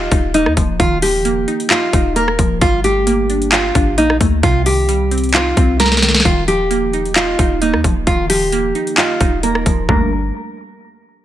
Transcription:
0.00 0.12 D#3 loud
0.00 0.34 F3 medium
0.00 0.33 A#3 loud
0.00 0.10 D#4 medium
0.00 0.31 F4 medium
0.00 1.02 D#5 loud
0.11 0.48 D#1 loud
0.11 1.25 D#4 medium
0.11 kick loud
0.11 closed hi-hat medium
0.34 1.24 A#3 medium
0.34 0.52 D#4 medium
0.34 closed hi-hat medium
0.46 0.56 D#2 loud
0.46 cross-stick medium
0.57 0.79 D#1 loud
0.57 1.01 F3 medium
0.57 kick medium
0.57 closed hi-hat medium
0.80 1.45 D#1 loud
0.80 1.93 D#3 loud
0.80 0.97 F4 loud
0.80 kick loud
0.80 closed hi-hat medium
1.02 2.16 F3 medium
1.02 1.67 G4 medium
1.02 open hi-hat medium
1.25 2.15 A#3 loud
1.25 closed hi-hat medium
1.48 1.92 D#4 loud
1.48 closed hi-hat medium
1.60 closed hi-hat medium
1.70 2.13 F4 medium
1.70 2.62 D#5 loud
1.70 clap loud
1.70 closed hi-hat medium
1.93 2.37 D#1 loud
1.93 2.61 D#4 medium
1.93 kick loud
1.93 closed hi-hat medium
2.16 2.61 A#3 medium
2.16 2.59 A#4 medium
2.16 closed hi-hat medium
2.28 cross-stick medium
2.38 2.61 D#1 loud
2.38 2.61 F3 medium
2.38 kick medium
2.38 closed hi-hat medium
2.61 3.71 G1 loud
2.61 3.75 G3 loud
2.61 2.79 F4 loud
2.61 kick loud
2.61 closed hi-hat medium
2.84 3.98 A3 medium
2.84 3.48 G4 medium
2.84 closed hi-hat medium
3.07 3.97 A#3 loud
3.07 closed hi-hat medium
3.30 3.74 D4 medium
3.30 closed hi-hat medium
3.42 closed hi-hat medium
3.52 3.95 F4 medium
3.52 4.43 G4 loud
3.52 clap loud
3.52 closed hi-hat medium
3.75 3.99 G1 loud
3.75 4.43 D4 medium
3.75 kick loud
3.75 closed hi-hat medium
3.98 4.20 A#1 loud
3.98 4.43 A#3 medium
3.98 4.16 D#4 medium
3.98 closed hi-hat medium
4.10 cross-stick medium
4.21 4.42 D2 loud
4.21 4.43 A3 medium
4.21 kick medium
4.21 closed hi-hat medium
4.43 5.53 C2 loud
4.43 5.57 C3 loud
4.43 4.61 F4 loud
4.43 kick loud
4.43 closed hi-hat medium
4.66 5.80 D#3 medium
4.66 5.30 G4 medium
4.66 open hi-hat medium
4.89 5.78 G3 loud
4.89 closed hi-hat medium
5.11 5.56 C4 medium
5.11 closed hi-hat medium
5.18 closed hi-hat medium
5.24 closed hi-hat soft
5.29 closed hi-hat soft
5.34 6.25 D#4 medium
5.34 5.77 F4 medium
5.34 clap loud
5.34 closed hi-hat medium
5.57 6.22 C2 loud
5.57 6.25 C4 loud
5.57 kick loud
5.57 closed hi-hat medium
5.80 6.25 G3 medium
5.80 6.23 A#4 medium
5.80 snare medium
5.80 closed hi-hat medium
5.86 snare medium
5.92 snare medium
5.97 snare medium
6.02 6.24 D#3 medium
6.02 snare loud
6.02 closed hi-hat medium
6.09 snare medium
6.15 snare loud
6.20 snare loud
6.25 7.35 D#1 loud
6.25 7.39 D#3 medium
6.25 6.43 F4 loud
6.25 kick loud
6.25 closed hi-hat medium
6.48 7.62 F3 medium
6.48 7.12 G4 medium
6.48 closed hi-hat medium
6.71 7.61 A#3 loud
6.71 closed hi-hat medium
6.93 7.38 D#4 medium
6.93 closed hi-hat soft
7.05 closed hi-hat soft
7.16 7.59 F4 medium
7.16 8.30 D#5 loud
7.16 clap loud
7.16 closed hi-hat medium
7.39 7.75 D#1 loud
7.39 8.53 D#4 medium
7.39 kick loud
7.39 closed hi-hat medium
7.61 8.51 A#3 medium
7.61 7.79 D#4 medium
7.61 closed hi-hat medium
7.74 7.84 D#2 loud
7.74 cross-stick medium
7.84 8.06 D#1 loud
7.84 8.28 F3 medium
7.84 kick medium
7.84 closed hi-hat medium
8.07 8.72 D#1 loud
8.07 9.21 D#3 loud
8.07 8.25 F4 loud
8.07 kick loud
8.07 closed hi-hat medium
8.30 9.43 F3 medium
8.30 8.94 G4 medium
8.30 open hi-hat medium
8.52 9.42 A#3 loud
8.52 closed hi-hat medium
8.75 9.20 D#4 medium
8.75 closed hi-hat soft
8.87 closed hi-hat soft
8.98 9.41 F4 medium
8.98 9.89 D#5 loud
8.98 clap loud
8.98 closed hi-hat medium
9.20 9.64 D#1 loud
9.20 9.89 D#4 medium
9.20 kick loud
9.20 closed hi-hat medium
9.43 9.88 A#3 medium
9.43 9.86 A#4 medium
9.43 closed hi-hat medium
9.55 cross-stick medium
9.66 9.88 D#1 loud
9.66 9.89 F3 medium
9.66 kick medium
9.66 closed hi-hat medium
9.89 10.31 G1 loud
9.89 10.10 G3 medium
9.89 10.10 A3 medium
9.89 10.10 A#3 medium
9.89 10.10 D4 medium
9.89 10.10 A#4 medium
9.89 kick loud
9.89 floor tom loud

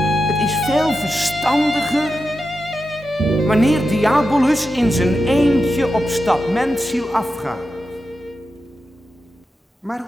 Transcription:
0.00 3.18 G#1 soft
0.00 3.22 A#3 soft
0.00 3.24 D#4 soft
0.00 3.28 F#4 soft
0.00 3.31 C5 soft
0.00 0.64 G#5 medium
0.62 0.90 F#5 medium
0.89 2.09 F5 medium
2.08 2.40 D#5 medium
2.39 2.74 F5 soft
2.73 3.04 D#5 soft
3.04 3.40 D5 medium
3.20 4.70 G#1 soft
3.20 4.71 A#3 soft
3.26 4.73 D#4 soft
3.26 4.75 F#4 soft
3.33 4.76 C5 soft
3.38 4.81 C5 soft
4.82 8.29 A#1 soft
4.82 8.28 A#4 medium
4.93 8.40 F2 soft
5.04 8.51 F3 soft
5.15 8.62 A#3 soft
5.27 8.73 D4 soft
5.38 8.84 F4 soft

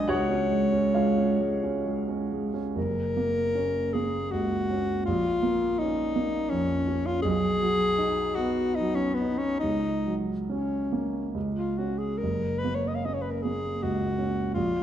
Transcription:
0.00 0.12 B1 medium
0.00 0.12 G#3 medium
0.00 0.12 D4 medium
0.00 0.12 G#4 medium
0.00 0.12 D5 medium
0.00 0.11 D#5 medium
0.00 0.12 G#5 loud
0.08 2.71 C#2 medium
0.08 0.93 F#4 medium
0.08 0.93 C#5 medium
0.08 2.33 C#5 medium
0.08 0.96 F#5 medium
0.29 0.65 C#4 medium
0.51 0.87 G#3 soft
0.72 1.09 C#4 medium
0.94 1.32 G#3 soft
0.94 1.82 F4 soft
0.94 1.82 C#5 soft
0.94 1.85 F5 medium
1.18 1.54 C#4 soft
1.40 1.77 G#3 medium
1.64 2.00 C#4 soft
1.86 2.23 G#3 soft
2.09 2.46 C#4 soft
2.33 2.68 G#3 soft
2.54 2.75 C#4 soft
2.75 5.02 F#1 medium
2.75 3.95 A#4 medium
3.17 3.79 A#3 soft
3.55 4.16 C#4 soft
3.93 4.55 A#3 soft
3.93 4.33 G#4 medium
4.32 4.93 C#2 soft
4.32 5.05 F#4 medium
4.71 5.07 C#4 soft
5.05 7.21 A#1 medium
5.05 5.80 F4 medium
5.43 6.00 A#3 soft
5.79 6.37 C#4 soft
5.79 6.51 D#4 medium
6.16 6.73 A#3 soft
6.50 7.10 F2 soft
6.50 7.08 C#4 medium
6.88 7.24 C#4 medium
7.06 7.22 F4 medium
7.22 9.58 B1 medium
7.22 8.37 G#4 loud
7.61 8.21 F#3 medium
7.98 8.61 D#4 medium
8.35 9.03 B3 medium
8.35 8.77 F#4 medium
8.75 8.97 D#4 medium
8.80 9.46 F#3 medium
8.95 9.16 C#4 medium
9.15 9.40 B3 medium
9.21 9.63 D#4 medium
9.38 9.59 C#4 medium
9.60 11.31 C#2 medium
9.60 10.16 D#4 medium
10.06 10.75 F#3 soft
10.46 11.30 C#4 medium
10.46 11.18 C#4 soft
10.92 11.35 A#3 soft
11.34 12.19 C#2 soft
11.56 11.79 F4 medium
11.78 12.18 C#4 soft
11.78 12.00 F#4 medium
11.99 12.20 G#4 medium
12.18 12.60 A#4 medium
12.23 14.53 F#1 soft
12.59 12.76 B4 medium
12.65 13.29 A#3 soft
12.75 12.89 C#5 medium
12.88 12.97 D#5 soft
12.95 13.07 F5 medium
13.05 13.68 C#4 soft
13.05 13.16 D#5 medium
13.14 13.23 C#5 medium
13.22 13.32 B4 soft
13.31 13.44 A#4 medium
13.43 14.06 A#3 soft
13.43 13.85 G#4 medium
13.83 14.42 C#2 soft
13.83 14.54 F#4 medium
14.19 14.56 C#4 soft
14.54 14.83 A#1 medium
14.54 14.83 F4 medium

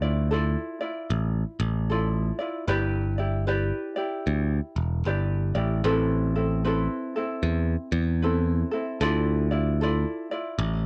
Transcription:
0.00 0.55 D2 loud
0.00 0.31 E4 soft
0.00 0.31 F4 soft
0.00 0.30 D5 medium
0.31 0.80 E4 medium
0.31 0.82 F4 medium
0.31 0.80 A4 medium
0.31 0.79 D5 medium
0.81 1.91 E4 medium
0.81 1.90 F4 soft
0.81 1.89 D5 medium
1.10 1.43 A1 loud
1.60 2.30 A1 loud
1.90 2.39 E4 medium
1.90 2.40 F4 medium
1.90 2.38 A4 medium
1.90 2.37 D5 medium
2.39 2.67 E4 soft
2.39 2.68 F4 medium
2.39 2.68 D5 medium
2.67 3.71 G1 loud
2.67 3.18 E4 medium
2.67 3.18 G4 medium
2.67 3.18 B4 medium
2.67 3.17 D5 loud
3.18 3.46 E4 soft
3.18 3.47 G4 soft
3.18 3.47 D5 medium
3.47 3.97 E4 medium
3.47 3.96 G4 medium
3.47 3.97 B4 medium
3.47 3.95 D5 medium
3.96 5.05 E4 soft
3.96 5.05 G4 medium
3.96 5.05 D5 medium
4.27 4.59 D2 medium
4.76 5.02 E1 medium
5.05 5.51 G1 medium
5.05 5.56 E4 medium
5.05 5.55 G4 medium
5.05 5.56 B4 medium
5.05 5.54 D5 medium
5.55 5.81 A1 medium
5.55 5.84 E4 soft
5.55 5.84 G4 medium
5.55 5.84 D5 medium
5.84 6.87 A1 loud
5.84 6.34 C4 loud
5.84 6.35 E4 loud
5.84 6.34 A4 medium
5.84 6.34 B4 medium
6.36 6.64 C4 soft
6.36 6.64 E4 medium
6.36 6.64 A4 soft
6.65 7.14 C4 medium
6.65 7.15 E4 medium
6.65 7.14 A4 medium
6.65 7.14 B4 medium
7.16 8.22 C4 soft
7.16 8.23 E4 medium
7.16 8.24 A4 medium
7.43 7.75 E2 medium
7.92 8.63 E2 loud
8.22 8.73 C4 medium
8.22 8.72 E4 medium
8.22 8.70 A4 medium
8.22 8.72 B4 medium
8.71 9.01 C4 soft
8.71 9.01 E4 medium
8.71 8.99 A4 medium
9.01 10.04 D2 loud
9.01 9.50 E4 medium
9.01 9.51 F4 medium
9.01 9.50 A4 medium
9.01 9.50 D5 medium
9.51 9.80 E4 medium
9.51 9.81 F4 soft
9.51 9.80 D5 medium
9.81 10.31 E4 medium
9.81 10.31 F4 medium
9.81 10.30 A4 medium
9.81 10.30 D5 medium
10.31 10.86 E4 medium
10.31 10.86 F4 soft
10.31 10.86 D5 medium
10.59 10.86 A1 loud

